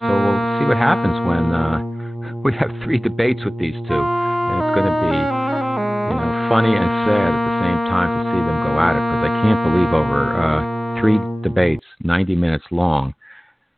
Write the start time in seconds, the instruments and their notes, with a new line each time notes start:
Already playing: duduk A#2, cor anglais A#3
3.90 cor anglais F4
4.61 cor anglais D#4
5.11 cor anglais C#4
5.31 cor anglais C4
5.49 cor anglais C#4 D#4
5.54 cor anglais C#4
5.62 cor anglais C4
5.77 cor anglais G#3
6.11 cor anglais C4
6.19 cor anglais A#3
7.99 duduk A#2
8.23 cor anglais A#3